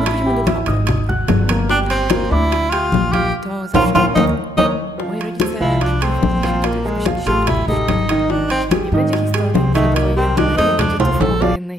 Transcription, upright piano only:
0.00 0.19 A3 medium
0.00 0.19 A4 medium
0.00 0.19 A5 medium
0.26 0.43 G3 medium
0.26 0.43 G4 medium
0.26 0.43 G5 medium
0.47 0.64 E4 medium
0.47 0.64 E5 medium
0.47 0.64 E6 medium
0.67 1.01 D#4 medium
0.67 1.01 D#5 medium
0.67 1.01 D#6 medium
1.09 1.42 F#4 medium
1.09 1.42 F#5 medium
1.09 1.42 F#6 medium
1.50 1.66 A#3 medium
1.50 1.66 A#4 medium
1.50 1.67 A#5 medium
1.70 2.04 G3 medium
1.70 2.04 G4 medium
1.70 2.04 G5 medium
2.11 2.28 A#3 medium
2.11 2.28 A#4 medium
2.11 2.28 A#5 medium
2.31 2.65 D4 medium
2.31 2.65 D5 medium
2.31 2.66 D6 medium
2.72 3.06 G4 medium
2.72 3.06 G5 medium
2.72 3.07 G6 medium
3.14 3.31 F4 medium
3.14 3.31 F5 medium
3.14 3.31 F6 medium
3.75 3.89 A#4 loud
3.75 3.88 C#5 loud
3.75 3.89 F5 medium
3.96 4.09 A#4 medium
3.96 4.10 C#5 medium
3.96 4.09 F5 loud
4.17 4.31 A#4 loud
4.17 4.31 C#5 medium
4.17 4.30 D#5 medium
4.58 4.71 A#4 loud
4.58 4.72 C#5 loud
4.58 4.71 D#5 loud
4.98 5.32 F3 medium
4.98 5.32 F4 medium
4.98 5.33 F5 medium
5.40 5.57 A3 medium
5.40 5.57 A4 medium
5.40 5.57 C5 medium
5.61 5.95 F3 medium
5.61 5.95 F4 medium
5.61 5.95 F5 medium
6.02 6.36 A3 medium
6.02 6.36 A4 medium
6.02 6.36 C5 medium
6.44 6.78 F3 medium
6.44 6.78 F4 medium
6.44 6.78 F5 medium
6.85 7.02 G#3 medium
6.85 7.02 G#4 medium
6.85 7.02 A#4 medium
7.07 7.23 F3 medium
7.07 7.24 F4 medium
7.07 7.24 F5 medium
7.27 7.61 G3 medium
7.27 7.61 G4 medium
7.27 7.61 A4 medium
7.69 8.03 G3 medium
7.69 8.03 G4 medium
7.69 8.03 A4 medium
8.10 8.27 D#3 medium
8.10 8.27 D#4 loud
8.10 8.27 D#5 medium
8.31 8.64 D#3 medium
8.31 8.65 D#4 medium
8.31 8.65 D#5 medium
8.72 8.89 G3 medium
8.72 8.89 G4 medium
8.72 8.89 G#4 medium
8.93 9.27 D#3 medium
8.93 9.27 D#4 medium
8.93 9.27 D#5 medium
9.34 9.68 G#3 medium
9.34 9.68 G4 medium
9.34 9.68 G#4 medium
9.75 10.09 D#3 medium
9.75 10.09 D#4 medium
9.75 10.09 D#5 medium
10.16 10.34 G3 medium
10.16 10.34 G4 medium
10.16 10.34 A#4 medium
10.37 10.54 D#3 medium
10.37 10.54 D#4 medium
10.37 10.55 D#5 medium
10.58 10.92 A3 medium
10.58 10.92 A4 medium
10.58 10.92 C5 medium
10.99 11.33 A3 medium
10.99 11.34 A4 medium
10.99 11.34 C5 medium
11.41 11.56 F3 medium
11.41 11.56 F4 medium
11.41 11.56 F5 medium

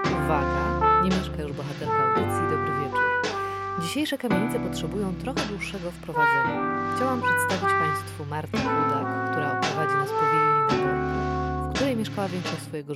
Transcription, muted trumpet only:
0.00 0.15 G4 medium
0.13 0.80 F4 medium
0.81 1.00 A4 loud
1.85 2.26 A4 medium
2.24 2.92 G4 medium
2.92 3.31 B4 medium
3.30 3.98 G4 medium
6.14 6.55 A#4 loud
6.54 7.20 G4 medium
7.21 7.51 B4 medium
7.61 8.01 G4 medium
8.65 9.03 A4 medium
9.02 9.74 F#4 medium
9.72 10.09 G4 medium
10.07 10.79 A4 medium
10.77 11.79 F#4 medium

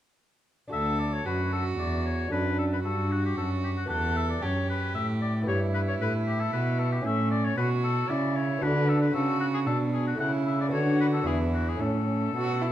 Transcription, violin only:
0.71 1.27 A4 medium
1.26 2.31 F#4 medium
2.32 2.84 D4 soft
2.84 3.88 F#4 medium
3.90 4.44 A4 medium
4.42 5.47 G4 medium
5.47 7.02 E4 medium
7.05 7.57 C#4 medium
7.59 8.12 F#4 medium
8.10 8.63 E4 medium
8.62 9.14 D4 medium
9.14 9.68 F#4 medium
9.66 10.18 D4 medium
10.19 10.71 E4 medium
10.72 11.28 F#4 medium
11.26 11.81 E4 medium
11.79 12.29 C#4 medium
12.35 12.63 F#4 medium
12.62 12.71 E4 medium

